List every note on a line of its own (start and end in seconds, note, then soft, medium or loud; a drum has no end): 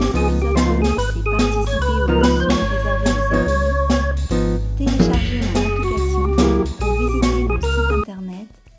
0.00 0.11 G4 medium
0.00 snare soft
0.14 0.93 C#2 medium
0.14 0.38 F3 soft
0.14 0.38 B3 soft
0.14 0.39 D#4 soft
0.14 0.28 G#4 medium
0.14 open hi-hat soft
0.42 0.55 G4 medium
0.56 0.80 F3 soft
0.56 0.80 B3 medium
0.56 0.81 D#4 medium
0.56 0.81 F4 medium
0.56 snare medium
0.56 closed hi-hat soft
0.82 0.97 G#4 medium
0.82 snare soft
0.82 open hi-hat soft
0.97 1.76 G#1 medium
0.97 1.10 B4 medium
0.97 open hi-hat soft
1.26 1.39 G#4 medium
1.39 1.64 G#4 medium
1.39 snare medium
1.39 closed hi-hat soft
1.66 1.81 C#5 medium
1.66 open hi-hat soft
1.79 2.44 C#2 medium
1.79 2.06 B4 medium
1.79 open hi-hat soft
2.08 2.61 F3 medium
2.08 2.61 B3 medium
2.08 2.61 D#4 medium
2.08 2.23 A#4 medium
2.21 2.40 B4 medium
2.21 snare medium
2.21 closed hi-hat soft
2.40 2.49 C5 medium
2.48 2.56 C#2 soft
2.48 4.11 C#5 medium
2.48 snare medium
2.48 ride medium
2.62 3.42 G#1 medium
3.06 snare medium
3.06 closed hi-hat soft
3.31 3.45 F3 medium
3.31 3.46 B3 medium
3.31 3.46 D#4 medium
3.31 open hi-hat soft
3.46 4.25 C#2 medium
3.46 open hi-hat soft
3.90 snare medium
3.90 closed hi-hat soft
4.17 open hi-hat soft
4.30 5.09 G#1 medium
4.30 4.54 F3 medium
4.30 4.55 B3 medium
4.30 4.55 D#4 medium
4.30 open hi-hat soft
4.86 snare soft
4.99 5.12 F#3 medium
4.99 5.12 A#3 medium
4.99 5.13 E4 medium
4.99 5.13 G#4 medium
4.99 mid tom medium
5.13 5.92 F#1 medium
5.13 kick medium
5.13 crash medium
5.41 snare soft
5.55 5.83 G#4 medium
5.55 snare medium
5.55 closed hi-hat soft
5.83 6.25 F#4 medium
5.83 open hi-hat soft
5.96 6.60 C#2 medium
5.96 open hi-hat soft
6.25 6.63 G4 medium
6.38 6.62 F#3 medium
6.38 6.63 A#3 medium
6.38 6.63 E4 medium
6.38 6.63 G#4 medium
6.38 snare medium
6.38 closed hi-hat soft
6.64 6.71 C#2 soft
6.64 open hi-hat soft
6.79 7.58 A#1 medium
6.79 7.08 G#4 medium
6.79 open hi-hat soft
7.09 7.21 G4 medium
7.22 7.47 F#4 medium
7.22 snare medium
7.22 closed hi-hat soft
7.50 7.56 G#4 medium
7.61 8.00 C#2 medium
7.61 7.90 A#4 medium
7.61 open hi-hat soft
7.90 8.04 G#4 medium